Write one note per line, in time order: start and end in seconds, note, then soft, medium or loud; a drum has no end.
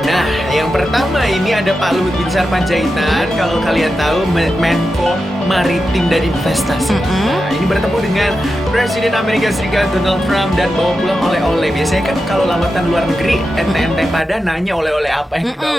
0.00 0.14 D3 medium
0.00 1.45 D3 medium
0.00 0.49 D3 medium
0.00 0.27 D5 medium
0.00 snare loud
0.00 open hi-hat medium
0.05 0.29 F#3 medium
0.05 0.28 A3 medium
0.05 0.28 D4 loud
0.16 0.48 D2 medium
0.27 0.50 F#3 medium
0.27 0.51 A3 medium
0.27 0.52 D4 medium
0.27 0.39 A4 medium
0.27 kick medium
0.39 0.50 C#5 medium
0.50 0.73 A1 loud
0.50 0.96 D3 medium
0.50 0.97 F#3 loud
0.50 0.98 A3 loud
0.50 0.99 D4 loud
0.50 0.73 A4 medium
0.50 open hi-hat medium
0.73 0.85 D2 loud
0.73 0.86 A4 medium
0.73 kick medium
0.86 1.18 D2 loud
0.86 0.98 E5 medium
0.97 1.20 D3 medium
0.97 1.20 F#3 medium
0.97 1.20 A3 medium
0.97 1.20 D4 medium
0.97 1.20 D5 medium
0.97 snare loud
0.97 open hi-hat medium
1.20 1.99 G1 medium
1.20 1.43 G2 medium
1.20 1.44 D3 medium
1.20 1.45 G3 medium
1.20 1.44 B3 medium
1.20 1.46 D4 medium
1.20 1.32 B4 medium
1.20 kick loud
1.20 crash loud
1.33 1.44 F#5 medium
1.44 1.91 G2 medium
1.44 1.91 D3 loud
1.44 1.70 G3 medium
1.44 1.68 B3 loud
1.44 1.68 D4 loud
1.44 1.67 E5 loud
1.67 1.92 G3 medium
1.67 1.92 B3 medium
1.67 1.94 D4 medium
1.67 1.79 D5 medium
1.79 1.91 E5 medium
1.91 2.38 D3 medium
1.91 2.17 G3 medium
1.91 2.15 B3 medium
1.91 2.14 D4 medium
1.91 2.14 C#5 medium
1.91 snare loud
1.91 open hi-hat medium
2.03 2.57 B1 loud
2.14 2.39 G3 medium
2.14 2.39 B3 medium
2.14 2.40 D4 medium
2.14 2.26 D5 medium
2.14 kick medium
2.26 2.37 F#5 medium
2.37 3.06 G2 loud
2.37 2.83 D3 medium
2.37 2.85 G3 loud
2.37 2.85 B3 loud
2.37 2.86 D4 loud
2.37 2.61 D5 loud
2.37 open hi-hat medium
2.60 2.72 G1 loud
2.60 2.72 F#5 medium
2.60 kick medium
2.72 2.95 D2 medium
2.72 2.83 C#5 medium
2.83 3.06 D3 medium
2.83 3.07 G3 medium
2.83 3.07 B3 medium
2.83 3.06 D4 medium
2.83 3.07 D5 medium
2.83 snare loud
2.83 open hi-hat medium
3.07 3.29 A1 loud
3.07 3.29 A2 medium
3.07 3.30 E3 medium
3.07 3.31 G3 medium
3.07 3.31 C#4 medium
3.07 3.31 E4 loud
3.07 3.19 A4 medium
3.07 kick loud
3.19 3.31 B4 medium
3.30 3.53 A1 loud
3.30 3.78 A2 medium
3.30 3.75 E3 loud
3.30 3.56 G3 loud
3.30 3.53 C#4 loud
3.30 3.52 E4 loud
3.30 3.53 E5 loud
3.30 crash loud
3.53 3.87 A2 loud
3.53 3.76 G3 medium
3.53 3.76 C#4 medium
3.53 3.77 E4 medium
3.53 3.66 B4 medium
3.67 3.77 C#5 medium
3.76 4.21 E3 medium
3.76 4.01 G3 loud
3.76 4.00 C#4 medium
3.76 3.98 E4 loud
3.76 4.01 D5 medium
3.76 snare loud
3.76 open hi-hat medium
3.89 4.22 A1 medium
4.00 4.22 G3 medium
4.00 4.22 C#4 medium
4.00 4.23 E4 medium
4.00 4.13 A4 medium
4.00 kick medium
4.13 4.24 C#5 medium
4.21 4.47 E2 loud
4.21 4.92 A2 loud
4.21 4.68 E3 medium
4.21 4.69 G3 loud
4.21 4.70 C#4 loud
4.21 4.71 E4 loud
4.21 4.48 A4 medium
4.21 open hi-hat medium
4.48 4.59 A1 loud
4.48 4.59 A4 medium
4.48 kick medium
4.59 4.92 A1 loud
4.59 4.69 E5 medium
4.69 4.92 E3 medium
4.69 4.93 G3 medium
4.69 4.93 C#4 medium
4.69 4.93 E4 medium
4.69 4.94 D5 medium
4.69 snare loud
4.69 open hi-hat medium
4.94 5.72 G1 medium
4.94 5.15 G2 medium
4.94 5.15 D3 medium
4.94 5.16 G3 medium
4.94 5.16 B3 loud
4.94 5.19 D4 medium
4.94 5.06 B4 medium
4.94 kick loud
4.94 crash loud
5.06 5.18 F#5 medium
5.16 5.64 G2 medium
5.16 5.62 D3 medium
5.16 5.41 G3 loud
5.16 5.40 B3 loud
5.16 5.40 D4 loud
5.16 5.41 E5 loud
5.40 5.64 G3 medium
5.40 5.65 B3 medium
5.40 5.66 D4 medium
5.40 5.54 D5 medium
5.54 5.65 E5 medium
5.63 6.10 D3 medium
5.63 5.89 G3 medium
5.63 5.88 B3 medium
5.63 5.87 D4 loud
5.63 5.88 C#5 medium
5.63 snare loud
5.63 open hi-hat medium
5.76 6.30 B1 medium
5.87 6.11 G3 medium
5.87 6.11 B3 medium
5.87 6.12 D4 medium
5.87 5.99 D5 medium
5.87 kick medium
5.99 6.11 F#5 medium
6.10 6.81 G2 medium
6.10 6.56 D3 medium
6.10 6.57 G3 medium
6.10 6.57 B3 loud
6.10 6.59 D4 loud
6.10 6.34 D5 medium
6.10 snare medium
6.23 kick medium
6.34 6.46 G1 loud
6.34 6.46 F#5 medium
6.34 snare medium
6.46 6.57 D2 medium
6.46 6.58 C#5 medium
6.46 snare medium
6.57 6.79 B1 medium
6.57 7.03 D3 medium
6.57 6.82 G3 medium
6.57 6.81 B3 medium
6.57 6.81 D4 medium
6.57 6.81 D5 medium
6.57 snare medium
6.69 snare medium
6.79 7.02 C#2 medium
6.79 7.04 G3 medium
6.79 7.03 B3 medium
6.79 7.06 D4 medium
6.79 6.91 A4 medium
6.79 snare loud
6.91 7.04 B4 medium
6.91 floor tom medium
7.03 7.26 D2 loud
7.03 7.49 D3 medium
7.03 7.29 F#3 medium
7.03 7.27 A3 loud
7.03 7.26 D4 loud
7.03 7.26 F#5 medium
7.03 kick loud
7.03 crash loud
7.03 splash medium
7.26 7.60 D3 medium
7.26 7.50 F#3 medium
7.26 7.51 A3 medium
7.26 7.51 D4 medium
7.26 7.37 C#5 medium
7.38 7.50 C#5 medium
7.50 7.96 D3 medium
7.50 7.75 F#3 medium
7.50 7.74 A3 medium
7.50 7.73 D4 medium
7.50 7.74 D5 medium
7.50 snare loud
7.50 open hi-hat medium
7.62 7.94 D2 medium
7.74 7.97 F#3 medium
7.74 7.98 A3 medium
7.74 7.99 D4 medium
7.74 7.84 A4 medium
7.74 kick medium
7.85 7.96 C#5 medium
7.96 8.19 A1 medium
7.96 8.42 D3 medium
7.96 8.43 F#3 medium
7.96 8.44 A3 loud
7.96 8.44 D4 loud
7.96 8.18 A4 medium
7.96 open hi-hat medium
8.20 8.32 D2 loud
8.20 8.32 A4 medium
8.20 kick medium
8.31 8.64 D2 loud
8.31 8.43 E5 medium
8.43 8.65 D3 medium
8.43 8.66 F#3 medium
8.43 8.66 A3 medium
8.43 8.65 D4 medium
8.43 8.67 D5 medium
8.43 snare loud
8.43 open hi-hat medium
8.65 9.44 G1 medium
8.65 8.87 G2 medium
8.65 8.88 D3 medium
8.65 8.90 G3 medium
8.65 8.90 B3 medium
8.65 8.91 D4 loud
8.65 8.79 B4 medium
8.65 kick loud
8.79 8.89 F#5 medium
8.89 9.36 G2 loud
8.89 9.34 D3 loud
8.89 9.14 G3 loud
8.89 9.12 B3 loud
8.89 9.11 D4 loud
8.89 9.12 E5 medium
8.89 open hi-hat medium
9.12 9.36 G3 medium
9.12 9.37 B3 medium
9.12 9.38 D4 medium
9.12 9.24 D5 medium
9.24 9.37 E5 medium
9.35 9.81 D3 medium
9.35 9.61 G3 medium
9.35 9.58 B3 medium
9.35 9.58 D4 medium
9.35 9.60 C#5 medium
9.35 snare loud
9.35 open hi-hat medium
9.48 10.03 B1 medium
9.59 9.83 G3 medium
9.59 9.82 B3 medium
9.59 9.84 D4 medium
9.59 9.72 D5 medium
9.59 kick medium
9.72 9.83 F#5 medium
9.81 10.51 G2 medium
9.81 10.27 D3 loud
9.81 10.29 G3 loud
9.81 10.29 B3 loud
9.81 10.30 D4 loud
9.81 10.06 D5 medium
9.81 open hi-hat medium
10.06 10.17 G1 loud
10.06 10.18 F#5 medium
10.06 kick medium
10.18 10.39 D2 medium
10.18 10.29 C#5 medium
10.29 10.51 D3 medium
10.29 10.52 G3 medium
10.29 10.52 B3 medium
10.29 10.51 D4 medium
10.29 10.53 D5 medium
10.29 snare loud
10.29 open hi-hat medium
10.52 10.74 A1 loud
10.52 10.76 A2 medium
10.52 10.76 E3 medium
10.52 10.77 G3 medium
10.52 10.77 C#4 medium
10.52 10.78 E4 loud
10.52 10.64 A4 medium
10.52 kick loud
10.52 crash loud
10.64 10.76 B4 medium
10.75 10.98 A1 medium
10.75 11.27 A2 medium
10.75 11.22 E3 loud
10.75 11.01 G3 loud
10.75 11.00 C#4 loud
10.75 11.00 E4 loud
10.75 10.98 E5 medium
10.98 11.31 A2 medium
10.98 11.23 G3 medium
10.98 11.24 C#4 medium
10.98 11.25 E4 medium
10.98 11.09 C#5 medium
11.10 11.22 C#5 medium
11.22 11.70 E3 medium
11.22 11.48 G3 medium
11.22 11.46 C#4 medium
11.22 11.46 E4 medium
11.22 11.46 D5 medium
11.22 snare loud
11.22 open hi-hat medium
11.34 11.66 A1 medium
11.46 11.70 G3 medium
11.46 11.70 C#4 medium
11.46 11.70 E4 medium
11.46 11.57 A4 medium
11.46 kick medium
11.58 11.70 C#5 medium
11.69 11.91 E2 loud
11.69 12.39 A2 loud
11.69 12.14 E3 medium
11.69 12.16 G3 medium
11.69 12.16 C#4 loud
11.69 12.16 E4 loud
11.69 11.91 A4 medium
11.69 open hi-hat medium
11.92 12.03 A1 loud
11.92 12.04 A4 medium
11.92 kick medium
12.05 12.37 A1 loud
12.05 12.16 E5 medium
12.15 12.61 E3 medium
12.15 12.41 G3 medium
12.15 12.38 C#4 medium
12.15 12.37 E4 medium
12.15 12.39 D5 medium
12.15 snare loud
12.15 open hi-hat medium
12.38 13.17 A1 medium
12.38 12.62 G3 medium
12.38 12.62 C#4 medium
12.38 12.63 E4 medium
12.38 12.50 B4 medium
12.50 12.62 F#5 medium
12.62 13.08 A2 medium
12.62 13.08 E3 loud
12.62 12.87 G3 loud
12.62 12.86 C#4 loud
12.62 12.85 E4 loud
12.62 12.85 E5 medium
12.62 kick loud
12.62 open hi-hat medium
12.85 13.09 G3 medium
12.85 13.10 C#4 medium
12.85 13.11 E4 medium
12.85 12.97 D5 medium
12.97 13.07 E5 medium
13.08 13.54 E3 medium
13.08 13.34 G3 medium
13.08 13.33 C#4 medium
13.08 13.31 C#5 medium
13.08 snare loud
13.08 open hi-hat medium
13.12 13.31 E4 medium
13.21 13.75 D2 medium
13.32 13.54 G3 medium
13.32 13.55 C#4 medium
13.32 13.56 E4 medium
13.32 13.44 D5 medium
13.32 kick medium
13.44 13.55 F#5 medium
13.55 14.20 A2 medium
13.55 14.00 E3 medium
13.55 14.01 G3 loud
13.55 14.02 C#4 medium
13.55 14.02 E4 loud
13.55 13.78 D5 medium
13.55 open hi-hat medium
13.79 13.89 A1 loud
13.79 13.90 F#5 medium
13.79 kick medium
13.90 14.12 E2 medium
13.90 14.02 C#5 medium
14.01 14.20 E3 medium
14.01 14.20 G3 medium
14.01 14.20 C#4 medium
14.01 14.20 E4 medium
14.01 14.20 D5 medium
14.01 snare loud
14.01 open hi-hat medium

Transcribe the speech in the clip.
Nah, yang pertama ini ada Pak Luhut Binsar Panjaitan. Kalau kalian tahu Menko Maritim dan Investasi. Nah, ini bertemu dengan Presiden Amerika Serikat Donald Trump dan bawa pulang oleh-oleh. Biasanya kan kalau lawatan luar negeri, ente-ente pada nanya oleh-oleh apa yang dibawa.